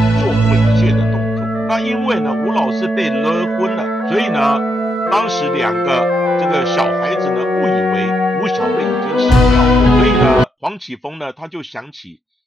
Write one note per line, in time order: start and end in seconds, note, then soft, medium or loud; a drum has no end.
0.00 0.22 A1 soft
0.00 0.23 A2 soft
0.00 0.45 C#4 soft
0.00 0.45 B4 soft
0.00 0.27 E5 medium
0.00 0.25 A5 medium
0.29 0.77 A1 soft
0.29 0.77 A2 soft
0.29 0.64 E5 medium
0.47 0.83 C#4 soft
0.47 0.83 B4 soft
0.66 0.84 D5 soft
0.83 5.01 A3 soft
0.83 2.92 A4 soft
0.83 1.39 C#5 soft
0.83 1.86 E5 soft
1.37 1.56 E5 soft
1.54 1.74 D5 soft
1.73 1.90 C#5 soft
1.90 1.99 C#5 soft
1.90 2.43 F#5 soft
2.08 2.16 E5 soft
2.26 2.45 D5 soft
2.42 3.49 C#5 soft
2.42 2.96 E5 soft
2.97 3.16 B4 soft
2.97 3.99 E5 soft
3.15 3.32 A4 soft
3.33 3.41 A4 soft
3.48 3.65 B4 soft
3.48 4.01 C#5 soft
3.65 3.73 A4 soft
3.83 4.02 A4 soft
4.01 5.07 B4 soft
4.01 4.20 C#5 soft
4.01 4.52 F#5 soft
4.18 4.35 D5 medium
4.35 5.08 E5 soft
4.54 5.06 E5 soft
5.06 7.11 F3 medium
5.06 5.60 A4 medium
5.06 5.57 C5 soft
5.06 6.10 F5 soft
5.58 5.74 A4 medium
5.58 6.62 C5 medium
5.74 5.82 A4 medium
5.91 6.11 D5 medium
6.10 6.28 C5 medium
6.10 6.61 G5 soft
6.26 6.46 B4 medium
6.44 6.64 A4 medium
6.61 7.14 B4 soft
6.61 7.17 D5 soft
6.61 6.79 F5 medium
6.79 6.97 E5 soft
6.96 7.14 F5 medium
7.13 8.42 F#3 medium
7.13 9.10 A#4 medium
7.13 9.14 C#5 soft
7.13 9.03 F#5 soft
8.58 8.67 A3 medium
8.58 8.75 B3 medium
8.58 8.75 A4 medium
8.58 8.67 A4 medium
8.76 9.13 G3 medium
8.76 9.12 A#3 soft
8.76 9.13 G4 medium
8.76 9.14 G4 soft
9.12 9.82 B3 medium
9.12 9.84 D#4 medium
9.12 9.83 B4 medium
9.12 9.84 B4 medium
9.30 9.38 B1 medium
9.30 9.38 B2 medium
9.30 9.47 B3 medium
9.30 10.44 D#4 medium
9.30 9.51 D#5 medium
9.30 10.44 F#5 medium
9.30 concert bass drum medium
9.30 crash medium
9.49 9.67 E5 medium
9.68 9.75 F#5 medium
9.84 9.91 B1 medium
9.84 9.92 B2 medium
9.84 10.20 G#3 medium
9.84 10.19 B3 medium
9.84 10.01 B3 medium
9.84 10.19 G#4 medium
9.84 10.20 G#4 medium
9.84 10.39 G#5 medium
10.19 10.26 B1 medium
10.19 10.26 B2 medium
10.19 10.37 F#3 medium
10.19 10.37 A#3 medium
10.19 10.27 B3 medium
10.19 10.36 F#4 medium
10.19 10.38 F#4 medium
10.36 10.44 B1 medium
10.36 10.44 B2 medium
10.36 10.44 B3 loud
10.36 10.44 B3 medium
10.36 10.44 D#4 medium
10.36 10.44 B4 medium
10.36 10.44 B4 loud
10.36 10.44 F#5 medium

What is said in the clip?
做猥亵的动作。那因为呢，吴老师被勒昏了，所以呢，当时两个这个小孩子呢，误以为吴小慧已经死掉了。所以呢，黄启峰呢，他就想起